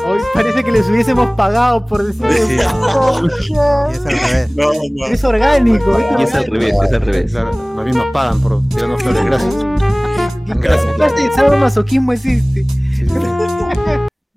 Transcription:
Already playing: upright bass D#2, trumpet A#4
0.22 trumpet C5, muted upright bass stroke, open hi-hat
0.35 upright bass E2, trumpet D5, open hi-hat
0.62 trumpet C5
0.74 upright bass A#1, trumpet A#4, closed hi-hat
1.03 trumpet A4
1.14 upright bass A1, trumpet G4, open hi-hat
1.55 closed hi-hat
1.93 upright bass D2, open hi-hat
2.23 trumpet A4
2.34 trumpet F4, closed hi-hat
2.60 upright bass C#2, trumpet A4, open hi-hat
2.73 upright bass A1, open hi-hat
2.87 snare
3.00 snare
3.14 closed hi-hat
3.40 upright bass G#1, open hi-hat
3.53 upright bass A1, open hi-hat
3.94 closed hi-hat
4.21 open hi-hat
4.33 upright bass D2, open hi-hat
4.74 closed hi-hat
5.00 muted upright bass stroke
5.13 upright bass G1, open hi-hat
5.40 trumpet A#4
5.53 trumpet F4, closed hi-hat
5.79 trumpet A#4, open hi-hat
5.92 upright bass D2, open hi-hat
6.33 closed hi-hat
6.60 snare, open hi-hat
6.72 upright bass G1, open hi-hat
7.00 kick
7.13 closed hi-hat
7.24 upright bass A1
7.38 upright bass F#1, trumpet A#4
7.52 upright bass D2, trumpet G4, open hi-hat
7.92 trumpet A#4, closed hi-hat
8.19 open hi-hat
8.30 upright bass C2, open hi-hat
8.71 upright bass A#1, trumpet G#4, closed hi-hat
8.97 trumpet F#4, open hi-hat
9.10 upright bass G1, open hi-hat
9.14 trumpet G4
9.37 trumpet A#3, snare
9.50 trumpet D4, closed hi-hat
9.76 upright bass G#1, open hi-hat
9.80 trumpet G4
9.89 upright bass A#1, trumpet G#4, open hi-hat
10.17 trumpet F4, snare
10.30 closed hi-hat
10.55 upright bass D2
10.68 upright bass D#2, trumpet C#5, open hi-hat
10.99 trumpet C5
11.09 trumpet A#4, closed hi-hat
11.35 trumpet G#4, kick
11.47 upright bass G#1, open hi-hat
11.52 trumpet G4
11.89 closed hi-hat
12.15 open hi-hat
12.28 upright bass C2, open hi-hat
12.69 closed hi-hat
13.07 upright bass F2, trumpet F4, open hi-hat
13.48 closed hi-hat
13.60 upright bass D#2
13.73 upright bass A1, trumpet G#4, kick, ride
13.86 upright bass A#1

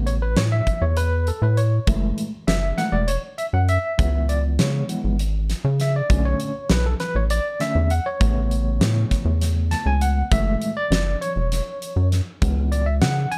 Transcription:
Already playing: analog synth bass A1, tine electric piano C#3 A3 B3
0.07 tine electric piano C#5, closed hi-hat
0.22 tine electric piano B4
0.36 analog synth bass A2, tine electric piano C#5, snare, closed hi-hat
0.52 tine electric piano E5
0.67 kick, closed hi-hat
0.81 analog synth bass E2, tine electric piano C#5
0.97 tine electric piano B4, closed hi-hat
1.27 tine electric piano A4, closed hi-hat
1.42 analog synth bass A2, tine electric piano B4
1.57 tine electric piano C#5, closed hi-hat
1.87 analog synth bass F#1, tine electric piano E3 G#3 A3, kick, closed hi-hat
2.18 closed hi-hat
2.47 analog synth bass F#1, tine electric piano E5, snare, closed hi-hat
2.77 tine electric piano E3 G#3 A3 F#5, snare, closed hi-hat
2.92 analog synth bass E1, tine electric piano D5
3.08 tine electric piano C#5, closed hi-hat
3.38 tine electric piano E5, closed hi-hat
3.53 analog synth bass F#2, tine electric piano F#5
3.69 tine electric piano E5, closed hi-hat
3.98 analog synth bass C#2, tine electric piano E3 G#3 B3, kick, closed hi-hat
4.29 tine electric piano D5, closed hi-hat
4.59 analog synth bass C#3, tine electric piano C#5, snare, closed hi-hat
4.89 tine electric piano E3 G#3 B3, closed hi-hat
5.04 analog synth bass G#1
5.19 closed hi-hat
5.50 snare, closed hi-hat
5.65 analog synth bass C#3
5.80 tine electric piano E5, snare, closed hi-hat
5.96 tine electric piano D5
6.09 analog synth bass B1, tine electric piano D3 A3 C#4, kick, closed hi-hat
6.25 tine electric piano C#5
6.40 closed hi-hat
6.70 analog synth bass B1, tine electric piano B4, snare, closed hi-hat
6.86 tine electric piano A4
7.00 tine electric piano B4, snare, closed hi-hat
7.15 analog synth bass A1, tine electric piano C#5
7.30 tine electric piano D5, closed hi-hat
7.60 tine electric piano D3 A3 C#4 E5, snare, closed hi-hat
7.75 analog synth bass E2
7.90 tine electric piano F#5, closed hi-hat
8.06 tine electric piano C#5
8.20 analog synth bass A1, tine electric piano C#3 A3 B3, kick, closed hi-hat
8.51 closed hi-hat
8.80 analog synth bass A2, snare, closed hi-hat
9.11 kick, snare, closed hi-hat
9.25 analog synth bass E2
9.41 snare, closed hi-hat
9.71 tine electric piano A5, snare, closed hi-hat
9.86 analog synth bass C#2, tine electric piano G#5
10.01 tine electric piano F#5, closed hi-hat
10.31 analog synth bass F#1, tine electric piano E3 G#3 A3 E5, kick, closed hi-hat
10.62 closed hi-hat
10.77 tine electric piano D5
10.91 analog synth bass F#1, snare, closed hi-hat
11.21 tine electric piano C#5, closed hi-hat
11.36 analog synth bass E1
11.52 snare, closed hi-hat
11.82 closed hi-hat
11.96 analog synth bass F#2
12.12 snare, closed hi-hat
12.41 analog synth bass C#2, tine electric piano E3 G#3 B3, kick, closed hi-hat
12.72 tine electric piano D5, closed hi-hat
12.86 tine electric piano E5
13.01 analog synth bass C#3, tine electric piano F#5, snare, closed hi-hat
13.31 tine electric piano G#5, closed hi-hat

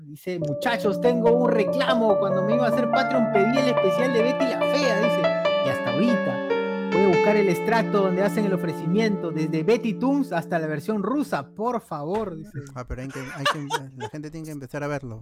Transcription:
0.41 analog synth pad F3 D4 A5, upright piano D5
0.63 upright piano C#5
0.84 upright piano D5
1.04 upright piano E5
1.25 upright piano D5
1.46 upright piano C#5
1.67 upright piano D5
1.88 upright piano E5
2.09 analog synth pad D3 A#3, upright piano D5
2.30 upright piano C#5
2.51 upright piano D5
2.72 upright piano D5
2.93 upright piano F5
3.14 upright piano E5
3.35 upright piano F5
3.56 upright piano D5
3.77 analog synth pad F3 D4, upright piano D5
3.98 upright piano C#5
4.19 upright piano D5
4.40 upright piano E5
4.61 upright piano D5
4.82 upright piano C#5
5.03 upright piano D5
5.24 upright piano E5
5.45 analog synth pad G3 C#4, upright piano D5
5.66 upright piano C#5
5.87 upright piano D5
6.08 upright piano C#5
6.50 upright piano A#4
6.92 upright piano A4
7.13 analog synth pad F3 D4 A4, upright piano A4

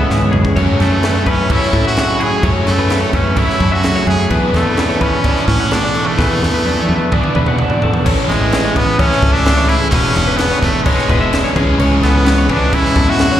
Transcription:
Already playing: clean electric guitar G#2 E3 B3 E4 G#4 E5, overdriven electric guitar C#3 E3 G#3 C#4 G#4, trumpet B3
0.10 fingered electric bass G#2, clean electric guitar G#4, snare
0.21 clean electric guitar C#5, mid tom
0.32 fingered electric bass F#2, clean electric guitar C#3 G#4, mid tom
0.45 kick
0.56 clean electric guitar F#2 C#5, fingered electric bass F#2, overdriven electric guitar F#3 A3 C#4 F#4, kick, crash
0.80 fingered electric bass F#2, trumpet A3, clean electric guitar A4, snare, crash
0.92 clean electric guitar B4
1.03 clean electric guitar F#3 E4, snare, crash
1.15 clean electric guitar C#5
1.26 clean electric guitar A3 B4, trumpet C#4, kick, crash
1.49 overdriven electric guitar F#3 A3 C#4, clean electric guitar A3 C#5, trumpet E4, kick, crash
1.53 overdriven electric guitar F#4
1.63 snare
1.73 fingered electric bass A2, clean electric guitar C#3 A3 A4, kick, crash
1.85 trumpet F#4, clean electric guitar E5
1.97 clean electric guitar E4, snare, crash
2.09 clean electric guitar C#5
2.20 clean electric guitar E4 G#4, trumpet G#4, crash
2.43 clean electric guitar F#2 C#5, fingered electric bass F#2, overdriven electric guitar F#3 A3 C#4 F#4, kick, crash
2.67 fingered electric bass F#2, trumpet A3, clean electric guitar A4, snare, crash
2.78 clean electric guitar B4
2.90 clean electric guitar F#3 E4, snare, crash
3.02 clean electric guitar C#5
3.13 fingered electric bass F#2, clean electric guitar A3 B4, trumpet C#4, kick, crash
3.36 overdriven electric guitar F#3 A3 C#4 F#4, clean electric guitar A3 C#5, trumpet E4, kick, crash
3.50 snare
3.60 fingered electric bass F#2, clean electric guitar C#3 A3 A4, kick, crash
3.72 trumpet F#4, clean electric guitar E5
3.83 clean electric guitar E4, snare, crash
3.96 clean electric guitar C#5
4.07 fingered electric bass F#2, clean electric guitar E4 G#4, trumpet G#4, crash
4.30 fingered electric bass E2, clean electric guitar E2 B4, overdriven electric guitar E3 B3 D4 G#4, kick, crash
4.54 fingered electric bass E2, trumpet A3, clean electric guitar A4, snare, crash
4.65 clean electric guitar B4
4.77 clean electric guitar E3 C#4, snare, crash
4.89 clean electric guitar E4 C#5
5.01 clean electric guitar A3 B4, trumpet C#4, kick, crash
5.24 overdriven electric guitar E3 B3 D4 G#4, clean electric guitar E4 D5, kick, crash
5.37 snare
5.48 fingered electric bass A2, clean electric guitar B2 F#4 B4, trumpet C#4, kick, crash
5.60 clean electric guitar F#5
5.71 clean electric guitar C#4, trumpet D4, snare, crash
5.84 clean electric guitar E4 D5
5.95 clean electric guitar F#4 A4, crash
6.07 trumpet A3
6.17 clean electric guitar E2 B4, fingered electric bass E2, overdriven electric guitar E3 B3 D4 G#4, kick, snare
6.42 fingered electric bass E2, clean electric guitar A4, snare
6.54 clean electric guitar B4
6.65 clean electric guitar E3 D4, high tom
6.77 clean electric guitar C#5
6.89 fingered electric bass E2, clean electric guitar B4, high tom
7.11 overdriven electric guitar E3 B3 D4 G#4, clean electric guitar D4 D5, kick, mid tom
7.24 mid tom
7.35 fingered electric bass E2, clean electric guitar B2 E4 B4, mid tom
7.46 clean electric guitar F#4 F#5, mid tom
7.58 clean electric guitar D4, mid tom
7.70 clean electric guitar D5, floor tom
7.82 fingered electric bass E2, clean electric guitar F#4 A4, floor tom
7.94 floor tom
8.05 fingered electric bass A1, overdriven electric guitar A2 E3 A3 C#4 E4 A4, clean electric guitar C#5, kick, crash
8.28 fingered electric bass A1, trumpet G#3, clean electric guitar A4, snare, crash
8.41 clean electric guitar B4
8.52 snare, crash
8.65 clean electric guitar C#5
8.76 trumpet B3, clean electric guitar B4, kick, crash
8.98 overdriven electric guitar A2 E3 A3 C#4 E4 A4, trumpet C#4, clean electric guitar C#5, kick, crash
9.12 snare
9.22 fingered electric bass C#2, clean electric guitar A4, kick, crash
9.32 trumpet D4, clean electric guitar E5
9.46 snare, crash
9.58 clean electric guitar C#5
9.69 trumpet E4, clean electric guitar G#4, crash
9.91 fingered electric bass E1, overdriven electric guitar E3 B3 D4, trumpet C#4, clean electric guitar B4, kick, crash
9.95 overdriven electric guitar G#4
10.16 fingered electric bass E1, clean electric guitar G#4, snare, crash
10.28 clean electric guitar B4
10.37 trumpet B3, snare, crash
10.51 clean electric guitar C#5
10.62 fingered electric bass E1, trumpet A3, clean electric guitar B4, kick, crash
10.83 overdriven electric guitar E3 B3, trumpet G#3, clean electric guitar C#5, kick, crash
10.88 overdriven electric guitar D4 G#4
10.98 snare
11.09 fingered electric bass E1, clean electric guitar B4, kick, crash
11.21 clean electric guitar E5
11.33 snare, crash
11.44 clean electric guitar C#5
11.56 fingered electric bass C#2, overdriven electric guitar C#3 E3 G#3 C#4 G#4, clean electric guitar G#4, kick, crash
11.79 fingered electric bass C#2, clean electric guitar C#5, crash
12.03 fingered electric bass C#2, trumpet B3, clean electric guitar A4, snare, crash
12.15 clean electric guitar B4
12.26 snare, crash
12.38 clean electric guitar C#5
12.49 overdriven electric guitar C#3 E3 G#3 C#4 G#4, trumpet D4, clean electric guitar B4, kick, crash
12.73 trumpet E4, clean electric guitar C#5, kick, crash
12.85 snare
12.95 fingered electric bass E2, clean electric guitar A4, kick, crash
13.08 trumpet F#4, clean electric guitar E5
13.19 snare, crash
13.32 clean electric guitar C#5

